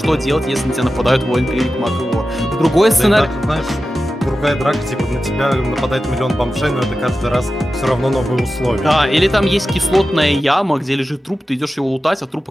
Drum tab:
HH |x-xxx-oxx-xxx-ox|x-xxx-oxx-xxx-ox|x-xxx-oxx-xxx-ox|x-xxx-oxx-xxx-ox|
CP |------------x---|------------x---|------------x---|------------x---|
SD |----o-------o---|----o-------o---|----o-------o---|----o-------o---|
BD |o-----o---o-----|o-----o-o-o-----|o-----o---o-----|o-----o-o-o-----|

HH |x-xxx-oxx-xxx-ox|
CP |------------x---|
SD |----o-------o---|
BD |o-----o---o-----|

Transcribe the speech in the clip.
что делать, если на тебя нападают воин, клирик, маг и вор. В другой Да и сценарий... даже, знаешь, другая драка, типа, на тебя нападает миллион бомжей, но это каждый раз все равно новые условия. Да, или там есть кислотная яма, где лежит труп, ты идешь его лутать, а труп